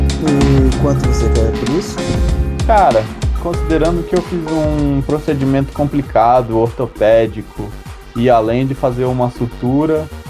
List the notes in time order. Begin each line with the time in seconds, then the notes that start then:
Already playing: C#3 F3 G#3 C4 F4
0.10 closed hi-hat
0.26 C#3 F3 G#3 C4 F4, closed hi-hat
0.41 C2, snare, closed hi-hat
0.58 kick
0.71 C2 C#3 F3 G#3 C4 F4, closed hi-hat
1.03 C#2 C#3 F3 G#3 C4 F4 G#4, kick, closed hi-hat
1.20 closed hi-hat
1.35 closed hi-hat
1.53 snare
1.66 snare, closed hi-hat
1.96 C#3 F3 G#3 C4 F4 C5, open hi-hat
2.14 D#2, kick
2.28 C#2, kick, closed hi-hat
2.59 kick, closed hi-hat
2.77 closed hi-hat
2.91 snare, closed hi-hat
3.22 kick, closed hi-hat
3.53 F1 G#4, kick, closed hi-hat
3.70 closed hi-hat
3.85 closed hi-hat
4.16 snare, closed hi-hat
4.46 A#4, open hi-hat
4.64 G#1, kick
4.78 G#1, kick, closed hi-hat
5.10 closed hi-hat
5.28 closed hi-hat
5.41 F1, snare, closed hi-hat
5.58 kick
5.72 E1, closed hi-hat
6.03 F1 G#4, kick, closed hi-hat
6.20 closed hi-hat
6.35 closed hi-hat
6.53 snare
6.66 snare, closed hi-hat
6.98 C5, closed hi-hat
7.14 G#1, kick
7.29 F1, closed hi-hat
7.59 closed hi-hat
7.78 closed hi-hat
7.91 snare, closed hi-hat
8.08 closed hi-hat
8.22 closed hi-hat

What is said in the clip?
E quanto você quer por isso? Cara, considerando que eu fiz um procedimento complicado, ortopédico, e além de fazer uma sutura,